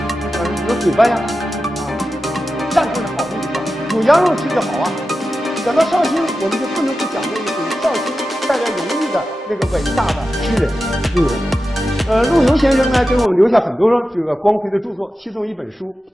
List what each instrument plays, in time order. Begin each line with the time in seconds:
Already playing: string section D3 G#3 F4, grand piano G#3 D4 F4
0.00 grand piano D5
0.09 detuned saw bass D2, supersaw synth G#3 D4 F4 G#4 D5, synth pluck D6, closed hi-hat, high woodblock
0.21 closed hi-hat
0.33 detuned saw bass D2, grand piano G#3 D4 F4 D5, supersaw synth G#3 D4 F4 G#4 G5, synth pluck G6, open hi-hat
0.45 closed hi-hat, high woodblock
0.57 closed hi-hat
0.68 grand piano G#3 D4 F4 D5, open hi-hat
0.81 detuned saw bass D2, supersaw synth G#3 D4 F4 G#4 G5, synth pluck G6, open hi-hat
0.93 closed hi-hat
1.04 detuned saw bass D2, grand piano G#3 D4 F4 G5, supersaw synth G#3 D4 F4 G#4 F5, synth pluck F6, closed hi-hat
1.17 closed hi-hat
1.28 detuned saw bass D2, supersaw synth G#3 D4 F4 G#4 F5, synth pluck F6, open hi-hat
1.40 detuned saw bass D2, grand piano G#3 D4 F4 D5, supersaw synth G#3 D4 F4 G#4 G5, synth pluck G6, closed hi-hat
1.52 closed hi-hat
1.64 detuned saw bass D2, supersaw synth G#3 D4 F4 G#4 D5, synth pluck D6, closed hi-hat
1.76 open hi-hat
1.87 grand piano C4 D#4 G4 D5
2.00 detuned saw bass C2, string section D#3 C4, supersaw synth C4 D4 D#4 G4 C5, synth pluck C6, snare, closed hi-hat, riser
2.12 closed hi-hat
2.23 detuned saw bass C2, grand piano D#3 C4 G4, supersaw synth C4 D4 D#4 G4 D#5, synth pluck D#6, open hi-hat
2.36 snare, closed hi-hat, high woodblock
2.47 closed hi-hat
2.59 grand piano C4 D#4 G4 D5, closed hi-hat
2.71 detuned saw bass C2, supersaw synth C4 D4 D#4 G4 D#5, synth pluck D#6, snare, open hi-hat
2.83 closed hi-hat
2.95 detuned saw bass C2, supersaw synth C4 D4 D#4 G4 C5, synth pluck C6, snare, closed hi-hat
3.07 closed hi-hat
3.18 detuned saw bass C2, grand piano D#3 C4 G4, supersaw synth C4 D4 D#4 G4 D#5, synth pluck D#6, open hi-hat
3.31 closed hi-hat
3.43 closed hi-hat
3.54 grand piano C4 D#4 G4 D5, closed hi-hat, high woodblock
3.67 detuned saw bass C2, supersaw synth C4 D4 D#4 G4 D#5, synth pluck D#6, snare, open hi-hat
3.90 detuned saw bass C2, string section A#3, supersaw synth C4 D4 D#4 G4 C5, synth pluck C6, snare, closed hi-hat, high woodblock
4.02 closed hi-hat
4.14 detuned saw bass C2, grand piano D#3 C4 G4, supersaw synth C4 D4 D#4 G4 D#5, synth pluck D#6, open hi-hat
4.26 closed hi-hat, high woodblock
4.38 closed hi-hat
4.49 grand piano C4 D#4 G4 D5, closed hi-hat
4.62 detuned saw bass C2, supersaw synth C4 D4 D#4 G4 D#5, synth pluck D#6, snare, open hi-hat
4.74 closed hi-hat
4.86 detuned saw bass C2, supersaw synth C4 D4 D#4 G4 C5, synth pluck C6, snare, closed hi-hat
4.98 closed hi-hat
5.09 detuned saw bass C2, grand piano D#3 C4 G4, supersaw synth C4 D4 D#4 G4 D#5, synth pluck D#6, open hi-hat
5.21 snare, closed hi-hat
5.33 closed hi-hat
5.45 grand piano C4 D#4 G4 D5, closed hi-hat
5.57 detuned saw bass C2, supersaw synth C4 D4 D#4 G4 D#5, synth pluck D#6, snare, open hi-hat
5.81 detuned saw bass F1, string section G#3 F4 G4, supersaw synth C4 D4 D#4 G4 C5, synth pluck C6, snare, closed hi-hat
5.93 closed hi-hat
6.04 detuned saw bass F1, grand piano C4 D#4 G4 D5, supersaw synth C4 D4 D#4 G4 D#5, synth pluck D#6, snare, open hi-hat
6.17 closed hi-hat, high woodblock
6.28 detuned saw bass F1, supersaw synth C4 D4 D#4 G4 C5, synth pluck C6, snare, closed hi-hat
6.40 closed hi-hat
6.52 detuned saw bass F1, grand piano C4 D#4 G4 D5, supersaw synth C4 D4 D#4 G4 D#5, synth pluck D#6, snare, open hi-hat
6.64 closed hi-hat
6.76 detuned saw bass F1, supersaw synth C4 D4 D#4 G4 C5, synth pluck C6, snare, closed hi-hat
6.88 closed hi-hat
6.99 detuned saw bass F1, grand piano C4 D#4 G4 D5, supersaw synth C4 D4 D#4 G4 D#5, synth pluck D#6, snare, open hi-hat
7.12 closed hi-hat
7.24 detuned saw bass F1, supersaw synth C4 D4 D#4 G4 C5, synth pluck C6, snare, closed hi-hat
7.36 closed hi-hat, high woodblock
7.47 detuned saw bass F1, grand piano C4 D#4 G4 D5, supersaw synth C4 D4 D#4 G4 D#5, synth pluck D#6, snare, open hi-hat
7.71 detuned saw bass F1, grand piano C4 D#4 G4 D5, supersaw synth C4 D4 D#4 G4 C5, synth pluck C6, snare, closed hi-hat, high woodblock
7.83 snare, closed hi-hat
7.95 detuned saw bass F1, grand piano C4 D#4 G4 D5, supersaw synth C4 D4 D#4 G4 C5, synth pluck C6, snare, open hi-hat
8.07 snare, closed hi-hat, high woodblock
8.18 detuned saw bass F1, grand piano C4 D#4 G4 D5, supersaw synth C4 D4 D#4 G4 C5, synth pluck C6, snare, closed hi-hat
8.31 snare, open hi-hat
8.42 detuned saw bass F1, grand piano C4 D#4 G4 D5, supersaw synth C4 D4 D#4 G4 C5, synth pluck C6, snare, open hi-hat
8.55 snare, closed hi-hat
8.66 detuned saw bass F1, grand piano C4 D#4 G4 D5, supersaw synth C4 D4 D#4 G4 C5, synth pluck C6, snare, closed hi-hat
8.79 snare, closed hi-hat
8.90 detuned saw bass F1, grand piano C4 D#4 G4 D5, supersaw synth C4 D4 D#4 G4 C5, synth pluck C6, snare, open hi-hat
9.02 snare, closed hi-hat
9.62 detuned saw bass G1, string section G3 D4 A#4, supersaw synth A#3 D4 G4 A#4 D5, synth pluck D6, kick, closed hi-hat, crash, impact, high woodblock
9.74 closed hi-hat
9.86 detuned saw bass G1, supersaw synth A#3 D4 G4 A#4 G5, synth pluck G6, open hi-hat
9.98 closed hi-hat, high woodblock
10.09 kick, clap, closed hi-hat
10.21 closed hi-hat
10.33 detuned saw bass G1, supersaw synth A#3 D4 G4 A#4 G5, synth pluck G6, open hi-hat
10.45 closed hi-hat
10.57 detuned saw bass G1, supersaw synth A#3 D4 G4 A#4 F5, synth pluck F6, kick, closed hi-hat
10.69 closed hi-hat
10.81 detuned saw bass G1, supersaw synth A#3 D4 G4 A#4 F5, synth pluck F6, open hi-hat
10.93 detuned saw bass G1, supersaw synth A#3 D4 G4 A#4 G5, synth pluck G6, closed hi-hat
11.05 kick, clap, closed hi-hat
11.17 detuned saw bass G1, supersaw synth A#3 D4 G4 A#4 D5, synth pluck D6, closed hi-hat, high woodblock
11.29 open hi-hat
11.52 detuned saw bass G1, supersaw synth A#3 D4 G4 A#4 D5, synth pluck D6, kick, closed hi-hat, high woodblock
11.64 closed hi-hat
11.76 detuned saw bass G1, supersaw synth A#3 D4 G4 A#4 G5, synth pluck G6, open hi-hat
11.88 closed hi-hat
12.00 kick, clap, closed hi-hat
12.12 closed hi-hat
12.24 detuned saw bass G1, supersaw synth A#3 D4 G4 A#4 G5, synth pluck G6, open hi-hat
12.36 closed hi-hat
12.48 detuned saw bass G1, supersaw synth A#3 D4 G4 A#4 F5, synth pluck F6, kick, clap, closed hi-hat
12.60 closed hi-hat, high woodblock
12.71 detuned saw bass G1, supersaw synth A#3 D4 G4 A#4 F5, synth pluck F6, open hi-hat
12.83 detuned saw bass G1, supersaw synth A#3 D4 G4 A#4 G5, synth pluck G6, closed hi-hat
12.95 kick, clap, closed hi-hat
13.07 detuned saw bass G1, supersaw synth A#3 D4 G4 A#4 D5, synth pluck D6, closed hi-hat
13.19 open hi-hat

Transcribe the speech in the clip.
嗯，有嘴巴呀，啊。善就是好的意思，有羊肉吃就好啊。讲到绍兴，我们就不能不讲那个给绍兴带来荣誉的那个伟大的诗人陆游。呃，陆游先生呢，给我们留下很多这个光辉的著作，其中一本书